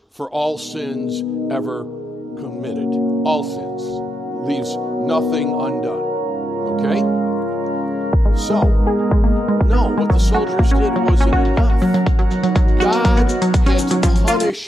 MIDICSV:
0, 0, Header, 1, 5, 480
1, 0, Start_track
1, 0, Tempo, 491803
1, 256, Time_signature, 4, 2, 24, 8
1, 14153, End_track
2, 0, Start_track
2, 0, Title_t, "Synth texture"
2, 0, Program_c, 0, 99
2, 254, Note_on_c, 0, 82, 81
2, 255, Note_on_c, 0, 70, 81
2, 14153, Note_off_c, 0, 70, 0
2, 14153, Note_off_c, 0, 82, 0
2, 14153, End_track
3, 0, Start_track
3, 0, Title_t, "Analog synth pad"
3, 0, Program_c, 1, 89
3, 255, Note_on_c, 1, 63, 65
3, 256, Note_on_c, 1, 59, 74
3, 256, Note_on_c, 1, 68, 66
3, 256, Note_on_c, 1, 70, 65
3, 256, Note_on_c, 1, 75, 83
3, 2156, Note_off_c, 1, 59, 0
3, 2156, Note_off_c, 1, 63, 0
3, 2156, Note_off_c, 1, 68, 0
3, 2156, Note_off_c, 1, 70, 0
3, 2156, Note_off_c, 1, 75, 0
3, 2175, Note_on_c, 1, 58, 76
3, 2175, Note_on_c, 1, 61, 69
3, 2175, Note_on_c, 1, 66, 67
3, 2175, Note_on_c, 1, 73, 67
3, 2175, Note_on_c, 1, 78, 81
3, 4076, Note_off_c, 1, 58, 0
3, 4076, Note_off_c, 1, 61, 0
3, 4095, Note_on_c, 1, 59, 75
3, 4095, Note_on_c, 1, 63, 67
3, 5977, Note_off_c, 1, 66, 0
3, 5977, Note_off_c, 1, 78, 0
3, 5996, Note_off_c, 1, 59, 0
3, 5996, Note_off_c, 1, 63, 0
3, 6015, Note_on_c, 1, 61, 68
3, 6015, Note_on_c, 1, 77, 81
3, 6016, Note_on_c, 1, 56, 75
3, 6016, Note_on_c, 1, 65, 68
3, 7896, Note_off_c, 1, 73, 0
3, 7916, Note_off_c, 1, 56, 0
3, 7916, Note_off_c, 1, 61, 0
3, 7916, Note_off_c, 1, 65, 0
3, 7916, Note_off_c, 1, 77, 0
3, 7935, Note_on_c, 1, 56, 75
3, 7935, Note_on_c, 1, 59, 68
3, 7935, Note_on_c, 1, 63, 67
3, 7935, Note_on_c, 1, 70, 68
3, 7935, Note_on_c, 1, 75, 82
3, 9836, Note_off_c, 1, 56, 0
3, 9836, Note_off_c, 1, 59, 0
3, 9836, Note_off_c, 1, 63, 0
3, 9836, Note_off_c, 1, 70, 0
3, 9836, Note_off_c, 1, 75, 0
3, 9854, Note_on_c, 1, 58, 75
3, 9855, Note_on_c, 1, 61, 67
3, 9855, Note_on_c, 1, 66, 68
3, 9855, Note_on_c, 1, 73, 68
3, 9855, Note_on_c, 1, 78, 80
3, 11756, Note_off_c, 1, 58, 0
3, 11756, Note_off_c, 1, 61, 0
3, 11756, Note_off_c, 1, 66, 0
3, 11756, Note_off_c, 1, 73, 0
3, 11775, Note_on_c, 1, 59, 73
3, 11775, Note_on_c, 1, 63, 70
3, 11775, Note_on_c, 1, 66, 70
3, 11775, Note_on_c, 1, 73, 70
3, 13657, Note_off_c, 1, 78, 0
3, 13676, Note_off_c, 1, 59, 0
3, 13676, Note_off_c, 1, 63, 0
3, 13676, Note_off_c, 1, 66, 0
3, 13696, Note_on_c, 1, 56, 74
3, 13696, Note_on_c, 1, 61, 68
3, 13696, Note_on_c, 1, 65, 67
3, 13696, Note_on_c, 1, 77, 85
3, 14153, Note_off_c, 1, 56, 0
3, 14153, Note_off_c, 1, 61, 0
3, 14153, Note_off_c, 1, 65, 0
3, 14153, Note_off_c, 1, 73, 0
3, 14153, Note_off_c, 1, 77, 0
3, 14153, End_track
4, 0, Start_track
4, 0, Title_t, "Synth pluck"
4, 0, Program_c, 2, 84
4, 8056, Note_on_c, 2, 56, 72
4, 8125, Note_off_c, 2, 56, 0
4, 8296, Note_on_c, 2, 56, 72
4, 8338, Note_off_c, 2, 56, 0
4, 8415, Note_on_c, 2, 56, 80
4, 8521, Note_off_c, 2, 56, 0
4, 8655, Note_on_c, 2, 68, 98
4, 8726, Note_off_c, 2, 68, 0
4, 8895, Note_on_c, 2, 56, 97
4, 8937, Note_off_c, 2, 56, 0
4, 9016, Note_on_c, 2, 58, 73
4, 9086, Note_off_c, 2, 58, 0
4, 9256, Note_on_c, 2, 56, 70
4, 9298, Note_off_c, 2, 56, 0
4, 9496, Note_on_c, 2, 59, 98
4, 9600, Note_off_c, 2, 59, 0
4, 9736, Note_on_c, 2, 56, 75
4, 9805, Note_off_c, 2, 56, 0
4, 9855, Note_on_c, 2, 54, 97
4, 9897, Note_off_c, 2, 54, 0
4, 10095, Note_on_c, 2, 66, 94
4, 10166, Note_off_c, 2, 66, 0
4, 10335, Note_on_c, 2, 58, 83
4, 10406, Note_off_c, 2, 58, 0
4, 10456, Note_on_c, 2, 61, 96
4, 10560, Note_off_c, 2, 61, 0
4, 10696, Note_on_c, 2, 54, 76
4, 10765, Note_off_c, 2, 54, 0
4, 10936, Note_on_c, 2, 61, 98
4, 11005, Note_off_c, 2, 61, 0
4, 11055, Note_on_c, 2, 66, 94
4, 11126, Note_off_c, 2, 66, 0
4, 11295, Note_on_c, 2, 58, 81
4, 11366, Note_off_c, 2, 58, 0
4, 11535, Note_on_c, 2, 54, 72
4, 11606, Note_off_c, 2, 54, 0
4, 11656, Note_on_c, 2, 54, 76
4, 11725, Note_off_c, 2, 54, 0
4, 11897, Note_on_c, 2, 54, 74
4, 11966, Note_off_c, 2, 54, 0
4, 12136, Note_on_c, 2, 54, 71
4, 12178, Note_off_c, 2, 54, 0
4, 12255, Note_on_c, 2, 54, 83
4, 12361, Note_off_c, 2, 54, 0
4, 12495, Note_on_c, 2, 66, 97
4, 12566, Note_off_c, 2, 66, 0
4, 12736, Note_on_c, 2, 54, 100
4, 12778, Note_off_c, 2, 54, 0
4, 12857, Note_on_c, 2, 59, 76
4, 12926, Note_off_c, 2, 59, 0
4, 13096, Note_on_c, 2, 54, 73
4, 13138, Note_off_c, 2, 54, 0
4, 13336, Note_on_c, 2, 61, 99
4, 13440, Note_off_c, 2, 61, 0
4, 13576, Note_on_c, 2, 54, 76
4, 13645, Note_off_c, 2, 54, 0
4, 13695, Note_on_c, 2, 53, 98
4, 13738, Note_off_c, 2, 53, 0
4, 13936, Note_on_c, 2, 65, 95
4, 14006, Note_off_c, 2, 65, 0
4, 14153, End_track
5, 0, Start_track
5, 0, Title_t, "Drums"
5, 256, Note_on_c, 9, 42, 59
5, 353, Note_off_c, 9, 42, 0
5, 376, Note_on_c, 9, 42, 34
5, 474, Note_off_c, 9, 42, 0
5, 617, Note_on_c, 9, 42, 48
5, 714, Note_off_c, 9, 42, 0
5, 735, Note_on_c, 9, 42, 62
5, 833, Note_off_c, 9, 42, 0
5, 1097, Note_on_c, 9, 42, 50
5, 1194, Note_off_c, 9, 42, 0
5, 1215, Note_on_c, 9, 42, 61
5, 1313, Note_off_c, 9, 42, 0
5, 1336, Note_on_c, 9, 42, 34
5, 1434, Note_off_c, 9, 42, 0
5, 1577, Note_on_c, 9, 42, 49
5, 1674, Note_off_c, 9, 42, 0
5, 1696, Note_on_c, 9, 42, 59
5, 1793, Note_off_c, 9, 42, 0
5, 1817, Note_on_c, 9, 42, 33
5, 1914, Note_off_c, 9, 42, 0
5, 2056, Note_on_c, 9, 42, 49
5, 2154, Note_off_c, 9, 42, 0
5, 2175, Note_on_c, 9, 42, 59
5, 2273, Note_off_c, 9, 42, 0
5, 2297, Note_on_c, 9, 42, 33
5, 2394, Note_off_c, 9, 42, 0
5, 2537, Note_on_c, 9, 42, 48
5, 2634, Note_off_c, 9, 42, 0
5, 2656, Note_on_c, 9, 42, 61
5, 2753, Note_off_c, 9, 42, 0
5, 3017, Note_on_c, 9, 42, 49
5, 3115, Note_off_c, 9, 42, 0
5, 3135, Note_on_c, 9, 42, 59
5, 3233, Note_off_c, 9, 42, 0
5, 3257, Note_on_c, 9, 42, 33
5, 3354, Note_off_c, 9, 42, 0
5, 3496, Note_on_c, 9, 42, 46
5, 3594, Note_off_c, 9, 42, 0
5, 3615, Note_on_c, 9, 42, 57
5, 3713, Note_off_c, 9, 42, 0
5, 3737, Note_on_c, 9, 42, 33
5, 3834, Note_off_c, 9, 42, 0
5, 3976, Note_on_c, 9, 42, 48
5, 4074, Note_off_c, 9, 42, 0
5, 4095, Note_on_c, 9, 42, 58
5, 4193, Note_off_c, 9, 42, 0
5, 4217, Note_on_c, 9, 42, 33
5, 4314, Note_off_c, 9, 42, 0
5, 4456, Note_on_c, 9, 42, 46
5, 4554, Note_off_c, 9, 42, 0
5, 4575, Note_on_c, 9, 42, 58
5, 4673, Note_off_c, 9, 42, 0
5, 4936, Note_on_c, 9, 42, 47
5, 5034, Note_off_c, 9, 42, 0
5, 5055, Note_on_c, 9, 42, 57
5, 5153, Note_off_c, 9, 42, 0
5, 5176, Note_on_c, 9, 42, 32
5, 5274, Note_off_c, 9, 42, 0
5, 5416, Note_on_c, 9, 42, 45
5, 5514, Note_off_c, 9, 42, 0
5, 5535, Note_on_c, 9, 42, 57
5, 5633, Note_off_c, 9, 42, 0
5, 5656, Note_on_c, 9, 42, 31
5, 5753, Note_off_c, 9, 42, 0
5, 5896, Note_on_c, 9, 42, 46
5, 5994, Note_off_c, 9, 42, 0
5, 6015, Note_on_c, 9, 42, 56
5, 6113, Note_off_c, 9, 42, 0
5, 6137, Note_on_c, 9, 42, 31
5, 6234, Note_off_c, 9, 42, 0
5, 6377, Note_on_c, 9, 42, 45
5, 6474, Note_off_c, 9, 42, 0
5, 6495, Note_on_c, 9, 42, 58
5, 6593, Note_off_c, 9, 42, 0
5, 6857, Note_on_c, 9, 42, 46
5, 6954, Note_off_c, 9, 42, 0
5, 6975, Note_on_c, 9, 42, 55
5, 7073, Note_off_c, 9, 42, 0
5, 7097, Note_on_c, 9, 42, 32
5, 7194, Note_off_c, 9, 42, 0
5, 7337, Note_on_c, 9, 42, 45
5, 7434, Note_off_c, 9, 42, 0
5, 7455, Note_on_c, 9, 42, 55
5, 7553, Note_off_c, 9, 42, 0
5, 7577, Note_on_c, 9, 42, 31
5, 7674, Note_off_c, 9, 42, 0
5, 7817, Note_on_c, 9, 42, 46
5, 7914, Note_off_c, 9, 42, 0
5, 7933, Note_on_c, 9, 69, 44
5, 7935, Note_on_c, 9, 36, 106
5, 7935, Note_on_c, 9, 42, 57
5, 8031, Note_off_c, 9, 69, 0
5, 8032, Note_off_c, 9, 36, 0
5, 8033, Note_off_c, 9, 42, 0
5, 8057, Note_on_c, 9, 42, 31
5, 8154, Note_off_c, 9, 42, 0
5, 8172, Note_on_c, 9, 69, 88
5, 8270, Note_off_c, 9, 69, 0
5, 8295, Note_on_c, 9, 69, 36
5, 8296, Note_on_c, 9, 42, 47
5, 8393, Note_off_c, 9, 69, 0
5, 8394, Note_off_c, 9, 42, 0
5, 8415, Note_on_c, 9, 36, 113
5, 8415, Note_on_c, 9, 42, 57
5, 8421, Note_on_c, 9, 69, 49
5, 8512, Note_off_c, 9, 36, 0
5, 8512, Note_off_c, 9, 42, 0
5, 8519, Note_off_c, 9, 69, 0
5, 8541, Note_on_c, 9, 69, 35
5, 8639, Note_off_c, 9, 69, 0
5, 8663, Note_on_c, 9, 69, 84
5, 8760, Note_off_c, 9, 69, 0
5, 8776, Note_on_c, 9, 42, 46
5, 8782, Note_on_c, 9, 69, 31
5, 8874, Note_off_c, 9, 42, 0
5, 8880, Note_off_c, 9, 69, 0
5, 8895, Note_on_c, 9, 36, 108
5, 8895, Note_on_c, 9, 42, 55
5, 8907, Note_on_c, 9, 69, 50
5, 8992, Note_off_c, 9, 36, 0
5, 8993, Note_off_c, 9, 42, 0
5, 9005, Note_off_c, 9, 69, 0
5, 9016, Note_on_c, 9, 42, 32
5, 9018, Note_on_c, 9, 69, 35
5, 9114, Note_off_c, 9, 42, 0
5, 9116, Note_off_c, 9, 69, 0
5, 9138, Note_on_c, 9, 69, 91
5, 9235, Note_off_c, 9, 69, 0
5, 9255, Note_on_c, 9, 69, 34
5, 9256, Note_on_c, 9, 42, 46
5, 9353, Note_off_c, 9, 69, 0
5, 9354, Note_off_c, 9, 42, 0
5, 9375, Note_on_c, 9, 36, 109
5, 9375, Note_on_c, 9, 42, 58
5, 9381, Note_on_c, 9, 69, 51
5, 9473, Note_off_c, 9, 36, 0
5, 9473, Note_off_c, 9, 42, 0
5, 9479, Note_off_c, 9, 69, 0
5, 9495, Note_on_c, 9, 69, 36
5, 9496, Note_on_c, 9, 42, 31
5, 9592, Note_off_c, 9, 69, 0
5, 9594, Note_off_c, 9, 42, 0
5, 9615, Note_on_c, 9, 69, 76
5, 9712, Note_off_c, 9, 69, 0
5, 9736, Note_on_c, 9, 42, 46
5, 9742, Note_on_c, 9, 69, 38
5, 9834, Note_off_c, 9, 42, 0
5, 9840, Note_off_c, 9, 69, 0
5, 9855, Note_on_c, 9, 36, 103
5, 9855, Note_on_c, 9, 42, 61
5, 9857, Note_on_c, 9, 69, 44
5, 9953, Note_off_c, 9, 36, 0
5, 9953, Note_off_c, 9, 42, 0
5, 9955, Note_off_c, 9, 69, 0
5, 9976, Note_on_c, 9, 42, 33
5, 10074, Note_off_c, 9, 42, 0
5, 10097, Note_on_c, 9, 69, 80
5, 10194, Note_off_c, 9, 69, 0
5, 10216, Note_on_c, 9, 42, 49
5, 10225, Note_on_c, 9, 69, 32
5, 10314, Note_off_c, 9, 42, 0
5, 10322, Note_off_c, 9, 69, 0
5, 10333, Note_on_c, 9, 69, 42
5, 10335, Note_on_c, 9, 36, 109
5, 10335, Note_on_c, 9, 42, 63
5, 10431, Note_off_c, 9, 69, 0
5, 10433, Note_off_c, 9, 36, 0
5, 10433, Note_off_c, 9, 42, 0
5, 10450, Note_on_c, 9, 69, 31
5, 10547, Note_off_c, 9, 69, 0
5, 10576, Note_on_c, 9, 69, 82
5, 10674, Note_off_c, 9, 69, 0
5, 10696, Note_on_c, 9, 42, 49
5, 10699, Note_on_c, 9, 69, 33
5, 10794, Note_off_c, 9, 42, 0
5, 10797, Note_off_c, 9, 69, 0
5, 10812, Note_on_c, 9, 69, 42
5, 10815, Note_on_c, 9, 36, 107
5, 10815, Note_on_c, 9, 42, 58
5, 10909, Note_off_c, 9, 69, 0
5, 10913, Note_off_c, 9, 36, 0
5, 10913, Note_off_c, 9, 42, 0
5, 10933, Note_on_c, 9, 69, 30
5, 10936, Note_on_c, 9, 42, 33
5, 11031, Note_off_c, 9, 69, 0
5, 11034, Note_off_c, 9, 42, 0
5, 11054, Note_on_c, 9, 69, 84
5, 11055, Note_on_c, 9, 36, 56
5, 11152, Note_off_c, 9, 36, 0
5, 11152, Note_off_c, 9, 69, 0
5, 11176, Note_on_c, 9, 42, 48
5, 11178, Note_on_c, 9, 69, 37
5, 11274, Note_off_c, 9, 42, 0
5, 11276, Note_off_c, 9, 69, 0
5, 11293, Note_on_c, 9, 69, 45
5, 11295, Note_on_c, 9, 36, 107
5, 11295, Note_on_c, 9, 42, 58
5, 11391, Note_off_c, 9, 69, 0
5, 11392, Note_off_c, 9, 42, 0
5, 11393, Note_off_c, 9, 36, 0
5, 11414, Note_on_c, 9, 69, 32
5, 11416, Note_on_c, 9, 42, 33
5, 11511, Note_off_c, 9, 69, 0
5, 11514, Note_off_c, 9, 42, 0
5, 11531, Note_on_c, 9, 69, 76
5, 11629, Note_off_c, 9, 69, 0
5, 11654, Note_on_c, 9, 69, 38
5, 11656, Note_on_c, 9, 42, 49
5, 11752, Note_off_c, 9, 69, 0
5, 11754, Note_off_c, 9, 42, 0
5, 11775, Note_on_c, 9, 36, 101
5, 11775, Note_on_c, 9, 42, 63
5, 11778, Note_on_c, 9, 69, 49
5, 11872, Note_off_c, 9, 36, 0
5, 11872, Note_off_c, 9, 42, 0
5, 11875, Note_off_c, 9, 69, 0
5, 11896, Note_on_c, 9, 42, 36
5, 11994, Note_off_c, 9, 42, 0
5, 12013, Note_on_c, 9, 69, 83
5, 12111, Note_off_c, 9, 69, 0
5, 12136, Note_on_c, 9, 42, 50
5, 12143, Note_on_c, 9, 69, 32
5, 12234, Note_off_c, 9, 42, 0
5, 12241, Note_off_c, 9, 69, 0
5, 12252, Note_on_c, 9, 69, 50
5, 12255, Note_on_c, 9, 36, 107
5, 12255, Note_on_c, 9, 42, 66
5, 12349, Note_off_c, 9, 69, 0
5, 12352, Note_off_c, 9, 36, 0
5, 12353, Note_off_c, 9, 42, 0
5, 12376, Note_on_c, 9, 69, 30
5, 12473, Note_off_c, 9, 69, 0
5, 12501, Note_on_c, 9, 69, 85
5, 12599, Note_off_c, 9, 69, 0
5, 12616, Note_on_c, 9, 42, 51
5, 12619, Note_on_c, 9, 69, 36
5, 12714, Note_off_c, 9, 42, 0
5, 12717, Note_off_c, 9, 69, 0
5, 12735, Note_on_c, 9, 36, 105
5, 12735, Note_on_c, 9, 42, 60
5, 12735, Note_on_c, 9, 69, 44
5, 12832, Note_off_c, 9, 36, 0
5, 12833, Note_off_c, 9, 42, 0
5, 12833, Note_off_c, 9, 69, 0
5, 12853, Note_on_c, 9, 69, 35
5, 12856, Note_on_c, 9, 42, 35
5, 12950, Note_off_c, 9, 69, 0
5, 12954, Note_off_c, 9, 42, 0
5, 12972, Note_on_c, 9, 69, 82
5, 13070, Note_off_c, 9, 69, 0
5, 13095, Note_on_c, 9, 69, 32
5, 13096, Note_on_c, 9, 42, 49
5, 13193, Note_off_c, 9, 69, 0
5, 13194, Note_off_c, 9, 42, 0
5, 13214, Note_on_c, 9, 69, 45
5, 13215, Note_on_c, 9, 36, 104
5, 13215, Note_on_c, 9, 42, 64
5, 13312, Note_off_c, 9, 36, 0
5, 13312, Note_off_c, 9, 69, 0
5, 13313, Note_off_c, 9, 42, 0
5, 13335, Note_on_c, 9, 69, 30
5, 13336, Note_on_c, 9, 42, 35
5, 13432, Note_off_c, 9, 69, 0
5, 13434, Note_off_c, 9, 42, 0
5, 13454, Note_on_c, 9, 69, 86
5, 13551, Note_off_c, 9, 69, 0
5, 13569, Note_on_c, 9, 69, 34
5, 13576, Note_on_c, 9, 42, 51
5, 13666, Note_off_c, 9, 69, 0
5, 13674, Note_off_c, 9, 42, 0
5, 13694, Note_on_c, 9, 69, 50
5, 13695, Note_on_c, 9, 36, 104
5, 13695, Note_on_c, 9, 42, 66
5, 13792, Note_off_c, 9, 36, 0
5, 13792, Note_off_c, 9, 69, 0
5, 13793, Note_off_c, 9, 42, 0
5, 13817, Note_on_c, 9, 42, 36
5, 13824, Note_on_c, 9, 69, 33
5, 13915, Note_off_c, 9, 42, 0
5, 13922, Note_off_c, 9, 69, 0
5, 13933, Note_on_c, 9, 69, 84
5, 14031, Note_off_c, 9, 69, 0
5, 14054, Note_on_c, 9, 69, 36
5, 14057, Note_on_c, 9, 42, 52
5, 14152, Note_off_c, 9, 69, 0
5, 14153, Note_off_c, 9, 42, 0
5, 14153, End_track
0, 0, End_of_file